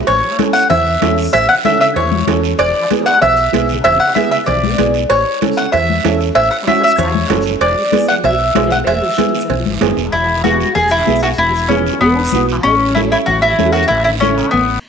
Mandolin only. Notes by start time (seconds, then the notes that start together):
0.07 C#5
0.53 F#5
0.70 E5
1.33 E5
1.49 F#5
1.65 E5
1.81 E5
1.96 C#5
2.59 D5
3.06 F#5
3.22 E5
3.84 E5
4.00 F#5
4.15 E5
4.31 E5
4.46 D5
5.10 C#5
5.57 F#5
5.72 E5
6.35 E5
6.51 F#5
6.68 E5
6.84 E5
6.98 C#5
7.61 D5
8.08 F#5
8.25 E5
8.72 F#5
8.87 E5
10.12 E4
10.44 F#4
10.75 G#4
10.91 E4
11.23 F#4
11.38 E4
11.68 C#4
12.01 B3
12.63 C#4
12.95 E4
13.12 E4
13.26 F#4
13.42 E4
13.72 F#4
13.88 E4
14.04 E4
14.20 C#4
14.51 B3